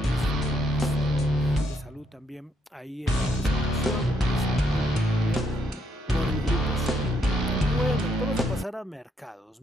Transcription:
0.04 0.22 B0 loud
0.04 0.22 B1 loud
0.04 kick loud
0.04 closed hi-hat medium
0.23 1.52 D1 medium
0.23 1.56 D2 loud
0.23 kick loud
0.42 closed hi-hat medium
0.80 snare loud
0.80 closed hi-hat loud
1.19 closed hi-hat medium
1.56 kick loud
1.56 crash loud
3.07 3.25 B0 medium
3.07 3.26 B1 loud
3.07 kick loud
3.07 crash loud
3.26 3.44 B0 medium
3.26 3.45 B1 medium
3.45 3.98 D1 loud
3.45 4.01 D2 loud
3.45 kick loud
3.45 ride medium
3.84 snare loud
3.84 ride loud
4.02 4.20 B0 medium
4.02 4.20 B1 medium
4.21 4.56 B0 loud
4.21 4.58 B1 medium
4.21 kick loud
4.21 ride medium
4.58 4.94 D1 loud
4.58 4.96 D2 loud
4.58 kick loud
4.58 ride loud
4.95 5.31 A1 loud
4.95 5.33 A2 loud
4.95 ride medium
5.32 5.69 B0 medium
5.32 5.64 B1 medium
5.32 snare loud
5.32 ride loud
5.72 ride medium
6.10 6.27 B0 medium
6.10 6.27 B1 loud
6.10 kick loud
6.10 ride loud
6.28 6.46 B0 medium
6.28 6.47 B1 medium
6.47 7.00 D1 loud
6.47 7.03 D2 loud
6.47 kick loud
6.47 ride medium
6.86 snare loud
6.86 ride loud
7.03 7.21 B0 medium
7.03 7.22 B1 medium
7.23 7.58 B0 medium
7.23 7.60 B1 loud
7.23 kick loud
7.23 ride medium
7.61 7.96 D1 medium
7.61 7.98 D2 loud
7.61 kick loud
7.61 ride loud
7.99 8.34 A1 loud
7.99 8.35 A2 loud
7.99 ride medium
8.37 8.63 B0 medium
8.37 8.63 B1 medium
8.37 snare loud
8.37 ride loud

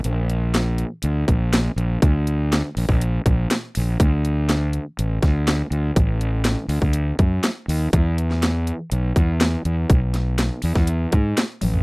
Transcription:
0.04 0.83 A#1 loud
0.04 closed hi-hat medium
0.30 closed hi-hat medium
0.54 snare loud
0.54 closed hi-hat medium
0.78 closed hi-hat medium
1.03 1.23 D2 medium
1.03 closed hi-hat loud
1.28 1.68 A#1 medium
1.28 kick medium
1.28 closed hi-hat medium
1.53 snare loud
1.53 closed hi-hat loud
1.76 1.96 A#1 medium
1.76 closed hi-hat medium
2.02 2.61 D2 medium
2.02 kick loud
2.02 closed hi-hat medium
2.27 closed hi-hat medium
2.52 snare loud
2.52 closed hi-hat loud
2.77 2.86 A#1 medium
2.77 open hi-hat medium
2.89 3.18 A#1 medium
2.89 kick medium
3.01 closed hi-hat loud
3.26 3.45 A#1 medium
3.26 kick medium
3.26 closed hi-hat medium
3.50 snare loud
3.50 closed hi-hat loud
3.75 3.96 A#1 medium
3.75 open hi-hat medium
4.00 4.78 D2 loud
4.00 kick loud
4.00 closed hi-hat medium
4.25 closed hi-hat medium
4.49 snare loud
4.49 closed hi-hat medium
4.73 closed hi-hat medium
4.99 5.18 A1 loud
4.99 closed hi-hat medium
5.23 5.62 D2 medium
5.23 kick medium
5.23 snare soft
5.23 closed hi-hat medium
5.47 snare loud
5.47 closed hi-hat medium
5.71 5.91 D2 medium
5.71 closed hi-hat medium
5.96 6.55 A1 loud
5.96 kick loud
5.96 closed hi-hat medium
6.21 closed hi-hat medium
6.44 snare loud
6.44 closed hi-hat loud
6.68 6.79 D2 medium
6.68 open hi-hat medium
6.82 7.11 D2 medium
6.82 kick medium
6.93 closed hi-hat loud
7.19 7.38 F#2 medium
7.19 kick medium
7.19 closed hi-hat medium
7.43 snare loud
7.43 closed hi-hat loud
7.68 7.88 D#2 medium
7.68 open hi-hat medium
7.93 8.71 E2 loud
7.93 kick loud
7.93 closed hi-hat medium
8.18 closed hi-hat medium
8.31 snare soft
8.42 snare loud
8.42 closed hi-hat medium
8.67 closed hi-hat medium
8.92 9.11 B1 loud
8.92 closed hi-hat loud
9.16 9.55 E2 medium
9.16 kick medium
9.16 closed hi-hat medium
9.40 snare loud
9.40 closed hi-hat loud
9.65 9.85 E2 medium
9.65 closed hi-hat medium
9.90 10.49 B1 medium
9.90 kick loud
9.90 closed hi-hat medium
10.14 snare soft
10.14 closed hi-hat medium
10.38 snare loud
10.38 closed hi-hat loud
10.62 10.73 E2 medium
10.62 open hi-hat medium
10.75 11.06 E2 medium
10.75 kick medium
10.75 snare soft
10.87 closed hi-hat loud
11.12 11.33 G#2 medium
11.12 kick medium
11.12 closed hi-hat medium
11.37 snare loud
11.37 closed hi-hat loud
11.61 11.82 A1 medium
11.61 open hi-hat medium
11.61 high tom medium
11.74 floor tom medium

